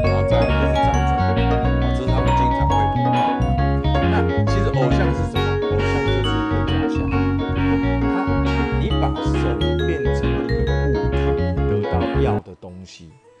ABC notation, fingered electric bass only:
X:1
M:4/4
L:1/16
Q:"Swing" 1/4=135
K:F#
V:1 name="Fingered electric bass" clef=bass
F,,,2 A,,,2 C,,3 A,,, C,,2 F,,2 A,,,2 B,,,2- | B,,,2 A,,,2 B,,,3 C,, F,,,2 B,,3 z B,,, ^B,,, | C,,2 C,,2 E,,3 G,, G,,,2 C,2 C,,2 E,,, z | F,,,2 z F,,,3 G,,,4 F,,,2 E,,, z =E,,, ^E,,, |
F,,,3 E,,, F,,,2 A,,,3 z F,,, C,,3 ^B,,,2 | C,,2 z C,,3 D,,4 C,,2 B,,, z B,,, ^B,,, | C,,3 B,,, C,,2 E,,2 C,, G,, z E,, z C,, G,,2 |]